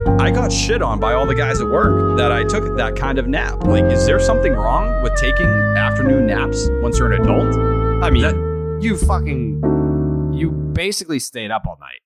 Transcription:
Already playing: clarinet A#4
0.05 upright bass G1, grand piano F3 A#3 C#4 G5
0.99 clarinet A4
1.24 upright bass A#1
1.54 upright bass C#2, clarinet G#4
1.84 upright bass F#1, grand piano E3 G#3 A#3
1.89 grand piano C#4 F#4
2.75 grand piano C5
3.05 grand piano A#4
3.35 grand piano G#4
3.60 grand piano D#3 F3
3.64 upright bass F1, grand piano C4 D#4, clarinet C5
3.71 grand piano G4
4.54 clarinet D#5
5.14 clarinet D5
5.44 upright bass G#1
6.04 grand piano C4 D4 F4 C5, clarinet C5
6.34 clarinet A#4
6.64 upright bass C2
6.93 upright bass A#1, clarinet A4
7.19 grand piano A3 B3
7.23 upright bass A1, grand piano C4 D#4
7.29 grand piano G4
8.12 upright bass D#2
9.02 upright bass D2
9.63 grand piano A3 C4 D4 D#4 F#4

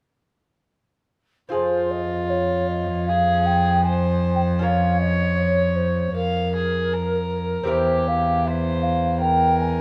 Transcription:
1.49 lute C4 F4 G#4, flute C5
1.53 lute F2, cello F2, violin F4
1.91 flute D#5
2.29 flute C#5
2.68 flute D#5
3.06 violin G#4, flute F5
3.46 flute G5
3.84 violin C5, flute G#5
4.35 flute G5
4.59 lute C#4 F4 A#4, flute F5
4.63 violin C#5
4.99 flute D#5
5.37 flute C#5
5.76 flute C5
6.14 flute A#4, violin F5
6.56 violin G#4
6.94 violin A#4
7.63 lute C4 G4 A#4
7.68 lute E2, cello E2, violin G4, flute C5
8.07 flute F5
8.45 violin C5, flute E5
8.82 flute F5
9.20 violin A#4, flute G5
9.59 flute G#5

